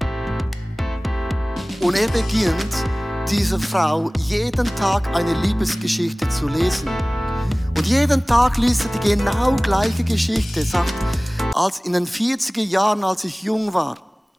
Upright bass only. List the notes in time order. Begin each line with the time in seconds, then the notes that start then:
0.01 A1
0.27 A1
0.79 E2
1.56 G1
2.08 A1
2.47 A1
3.38 A2
4.15 A1
4.53 A1
5.45 A2
6.22 E1
6.60 E1
7.52 E2
8.29 E1
8.67 E1
9.58 E2
10.36 A1
10.74 E2
11.01 A1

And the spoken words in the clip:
und er beginnt dieser Frau jeden Tag eine Liebesgeschichte zu lesen. Und jeden Tag liest er die genau gleiche Geschichte. Er sagt, als in den 40er Jahren, als ich jung war,